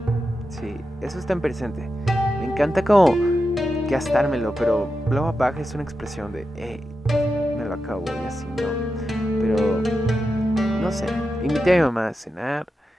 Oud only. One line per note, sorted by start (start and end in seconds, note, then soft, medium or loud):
2.08 3.06 G4 medium
3.06 3.57 F4 medium
3.57 4.05 D#4 medium
4.06 4.53 D4 medium
4.56 5.03 D4 medium
7.09 8.11 D4 medium
8.07 8.53 C4 medium
8.58 9.09 A#3 medium
9.09 9.56 A3 medium
9.58 9.80 A3 medium
9.85 10.08 A#3 medium
10.09 10.59 A3 medium
10.57 11.08 G3 medium
11.07 11.51 A#3 medium
11.49 11.56 D4 medium
11.55 11.87 C4 medium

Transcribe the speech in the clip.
Sí, eso está en presente. Me encanta como gastármelo, pero blow a bag es una expresión de, hey, pues, me lo acabo y así, ¿no? Pero, no sé, invité a mi mamá a cenar